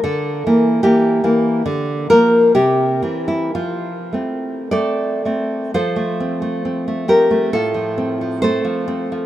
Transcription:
0.04 D3 A4
0.46 E3 A#3
0.83 E3 A#3 G4
1.24 E3 A#3
1.66 D3
2.10 F3 A#3 A#4
2.55 C3 G4
3.02 E3 C4
3.28 E4
3.55 F3 F4
4.13 A3 C4
4.71 A3 C4 A4 D5
5.25 A3 C4
5.74 F3 A4 C5
5.96 A3
6.20 C4
6.42 A3
6.65 C4
6.88 A3
7.08 C4 G4 A#4
7.31 A3
7.53 A2 F4 A4
7.74 F3
7.98 C4
8.21 F3
8.42 A3 A4 C5
8.65 F3
8.88 C4
9.12 F3

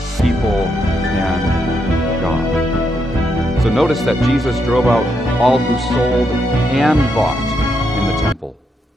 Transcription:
Already playing: G1 D3 D5, reverse cymbal
0.19 E1 E2 E3 G3 B3 E4 B4 G5, taiko, impact
0.41 E2
0.62 E3
0.82 E2 E3 E4, taiko
1.04 E2 A6
1.25 E2
1.46 E1 E2 E3 E4, taiko
1.67 E2 D4 E4
1.88 E1 E2 E3 E4 C#5 E5, taiko
2.08 E2 E3 B3 D4
2.31 E1 E2 E3 B3 E4 B4
2.52 E2 E3 E4
2.72 E1 E2 E3 B3 D4 C#5 E5 E6
2.94 E2 E3 B3 E4
3.14 E1 E2 E3 G3 E4 B4 G5, taiko
3.36 E2 D4 E4
3.56 B1 B2 F#3 B3 D4 B4 D5 F#5, taiko
3.79 B2
4.00 B3
4.20 B2 B3 D4, taiko
4.40 B2 F#3 D5 F#5
4.64 B2
4.83 B1 B2 G3 B3 D4 G5, taiko
5.05 B2 A3 C#4 B4 A5
5.25 B1 B2 B3 D4 D5 F#5 B5, taiko
5.47 B2 B3 C#4 F#4
5.68 B1 B2 B3 D4 F#4
5.90 B2 B3 D4
6.10 B1 B2 F#3 B3 C#4 F#4 D5 F#5
6.31 B2 B3 D4 F#4
6.53 B1 B2 B3 D4 E5, taiko
6.74 B2 C#4 B4
6.95 A1 A2 C#3 E3 A3 C#4 E4 E5 C#6, taiko
7.17 A2, taiko low-mid
7.39 A3
7.59 A2 A3 C#4, taiko
7.81 A2 F#5
8.02 A2
8.22 A1 A2 A3 C#4 E5, taiko

